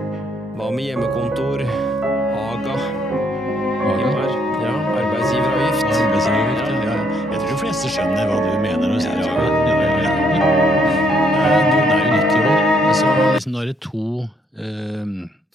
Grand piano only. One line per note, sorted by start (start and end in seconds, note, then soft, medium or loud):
0.00 0.95 G#1 soft
0.00 0.95 G#2 soft
0.00 0.95 D#3 soft
0.00 0.95 G#3 soft
0.00 0.95 C4 medium
0.00 0.58 D#4 medium
0.00 0.62 G#4 medium
0.60 0.98 C5 medium
0.96 1.33 C#2 medium
0.96 1.31 E4 medium
0.96 1.31 G#4 medium
0.96 1.33 C#5 medium
1.31 1.66 E3 soft
1.31 1.66 G#3 soft
1.31 1.66 C#4 soft
1.31 1.69 B4 medium
1.68 2.02 E3 soft
1.68 2.02 G#3 soft
1.68 2.02 C#4 soft
1.68 2.02 C#5 medium
2.02 2.36 E3 soft
2.02 2.37 G#3 soft
2.02 2.37 C#4 medium
2.02 2.71 G#4 medium
2.02 2.71 C#5 medium
2.02 2.75 E5 medium
2.41 2.73 E3 soft
2.41 2.73 G#3 soft
2.41 2.73 C#4 soft
2.74 3.08 E3 soft
2.74 3.08 G#3 soft
2.74 3.08 C#4 soft
2.74 3.10 B4 medium
3.09 3.46 G#1 medium
3.09 3.78 F#4 medium
3.09 3.78 G#4 medium
3.09 3.82 C5 medium
3.47 3.79 F#3 soft
3.47 3.79 G#3 soft
3.47 3.80 D#4 soft
3.80 4.15 F#3 soft
3.80 4.14 G#3 soft
3.80 4.15 D#4 soft
3.80 4.17 C#5 medium
4.17 4.50 F#3 soft
4.17 4.50 G#3 soft
4.17 4.84 C4 medium
4.17 4.52 D#4 medium
4.17 4.87 G#4 medium
4.53 4.84 F#3 soft
4.53 4.85 G#3 soft
4.53 4.85 D#4 soft
4.87 5.20 F#3 soft
4.87 5.20 G#3 soft
4.87 5.20 D#4 soft
4.87 5.22 C5 medium
5.21 5.56 C#2 medium
5.21 5.55 E4 medium
5.21 5.55 G#4 medium
5.21 5.57 C#5 medium
5.56 5.89 E3 soft
5.56 5.89 G#3 soft
5.56 5.89 C#4 soft
5.56 5.91 B4 medium
5.91 6.23 E3 soft
5.91 6.24 G#3 soft
5.91 6.24 C#4 soft
5.91 6.24 C#5 medium
6.25 6.58 E3 soft
6.25 6.58 G#3 soft
6.25 6.58 C#4 medium
6.25 6.92 G#4 medium
6.25 6.92 C#5 medium
6.25 6.96 E5 loud
6.60 6.92 E3 soft
6.60 6.93 G#3 soft
6.60 6.93 C#4 soft
6.95 7.28 E3 soft
6.95 7.28 G#3 soft
6.95 7.28 C#4 medium
6.95 7.30 B4 medium
7.29 7.64 A1 medium
7.29 7.95 E4 medium
7.29 7.95 A4 medium
7.29 7.98 C#5 medium
7.65 7.96 E3 soft
7.65 7.96 A3 soft
7.65 7.96 C#4 medium
7.97 8.30 E3 soft
7.97 8.30 A3 soft
7.97 8.31 C#4 medium
7.97 8.33 D#5 loud
8.32 8.64 E3 medium
8.32 8.65 A3 medium
8.32 8.65 C#4 medium
8.32 8.65 E4 medium
8.32 8.65 A4 medium
8.32 8.67 C#5 medium
8.67 8.98 E3 soft
8.67 8.99 A3 medium
8.67 8.99 C#4 medium
9.01 9.33 E3 soft
9.01 9.33 A3 soft
9.01 9.34 C#4 medium
9.36 9.72 D#1 medium
9.36 9.72 D#2 medium
9.36 10.04 G4 medium
9.36 10.04 A#4 medium
9.36 10.07 D#5 loud
9.71 10.04 D#3 medium
9.71 10.03 G3 medium
9.71 10.04 C#4 medium
10.05 10.39 D#3 soft
10.05 10.39 G3 medium
10.05 10.39 C#4 medium
10.05 10.41 F5 loud
10.41 10.74 D#3 medium
10.41 10.74 G3 medium
10.41 10.74 C#4 medium
10.41 11.06 C#5 medium
10.41 11.07 D#5 medium
10.41 11.10 G5 loud
10.77 11.08 D#3 medium
10.77 11.08 G3 medium
10.77 11.08 C#4 medium
11.10 11.42 D#3 medium
11.10 11.43 G3 medium
11.10 11.43 C#4 medium
11.10 11.45 G#5 loud
11.44 11.79 G#1 medium
11.44 12.10 C5 medium
11.44 12.10 D#5 medium
11.44 12.13 F#5 loud
11.78 12.10 D#3 medium
11.78 12.10 G#3 medium
11.78 12.10 C4 medium
12.11 12.45 D#3 medium
12.11 12.45 G#3 medium
12.11 12.45 C4 medium
12.11 12.47 E5 loud
12.45 12.79 D#3 medium
12.45 12.79 G#3 medium
12.45 12.82 C4 medium
12.45 13.13 D#4 medium
12.45 13.17 G#4 loud
12.82 13.14 D#3 medium
12.82 13.14 G#3 medium
12.82 13.15 C4 medium
13.15 13.38 D#3 medium
13.15 13.38 G#3 medium
13.15 13.38 C4 medium
13.15 13.38 C5 loud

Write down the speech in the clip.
Hva med hjemmekontor? AGA? Aga? Ja, arbeidsgiveravgift. Arbeidsgiveravgift, ja. ja, ja. Jeg tror de fleste skjønner hva du mener når du sier AGA. Ja, ja, ja. Det er jo nytt i år. Så liksom, nå er det to eh,